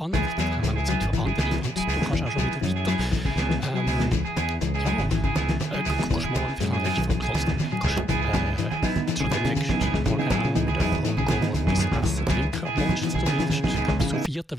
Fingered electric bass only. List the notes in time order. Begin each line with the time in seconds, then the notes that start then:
0.14 C#2
0.38 E2
0.64 C#2
1.01 G#1
1.38 C#2
1.75 muted fingered electric bass stroke
1.87 C#2
2.13 E2
2.38 C#2
2.50 muted fingered electric bass stroke
2.62 F#2
2.99 B1
3.36 C#2
3.86 C#2
4.12 C#2
4.37 E2
4.62 C#2
5.00 G#1
5.36 C#2
5.74 muted fingered electric bass stroke
5.87 C#2
6.11 E2
6.36 C#2
6.60 F#2
6.98 B1
7.34 C#2
7.83 C#2
8.09 C#2
8.33 C#2
9.20 B1
9.45 C#3
9.81 C#2
9.94 C#2
10.06 C#3
10.45 C#3
10.56 C#2
10.80 E2
11.17 B1
11.54 C#2
11.67 F#2
11.92 C#2
12.04 C#2
12.28 C#2
13.15 B1
13.40 C#3
13.77 C#2
13.88 C#2
14.01 C#3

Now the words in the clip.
Anna. Dann haben wir noch Zeit für andere und du kannst auch schon wieder weiter. Ähm, ja, äh, gehst morgen, vielleicht noch eine letzte Frage trotzdem, gehst äh, schon demnächst mal gerne mit jemandem gehen, etwas essen, trinken? Ab morgen ist das zumindest, glaube ich, so vierter